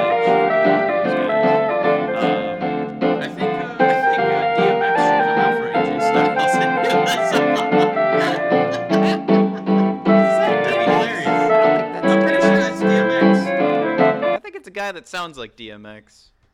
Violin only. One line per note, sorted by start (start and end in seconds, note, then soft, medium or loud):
0.00 0.12 F4 medium
0.11 0.48 A#4 medium
0.48 0.90 G4 medium
0.88 1.03 F4 medium
1.03 1.28 F4 medium
1.30 1.71 A4 medium
1.69 1.83 F4 medium
1.84 1.95 F4 medium
2.09 2.58 F4 medium
3.80 4.02 C5 medium
4.05 4.17 A#4 medium
4.18 4.40 A#4 medium
4.40 4.80 A#4 medium
4.80 4.97 A#4 medium
4.95 5.21 D5 medium
5.20 5.59 A#4 medium
5.73 5.84 A4 medium
5.98 6.35 A4 medium
6.37 6.78 C5 medium
6.77 7.14 A4 medium
7.14 7.33 G4 medium
7.31 7.57 F4 medium
7.55 7.70 A4 medium
7.70 7.93 A4 medium
7.94 8.28 G4 medium
8.27 8.37 E4 soft
8.36 8.89 F4 medium
10.07 10.47 G4 medium
10.46 10.69 F4 medium
10.70 11.06 F4 medium
11.24 11.46 A4 medium
11.48 11.84 A4 medium
12.02 12.24 E4 medium
12.24 12.62 E4 medium
12.80 13.39 E4 medium
13.44 13.59 F4 medium
13.59 13.81 F4 medium
13.82 13.96 E4 medium
13.97 14.08 A4 medium
14.22 14.36 F4 medium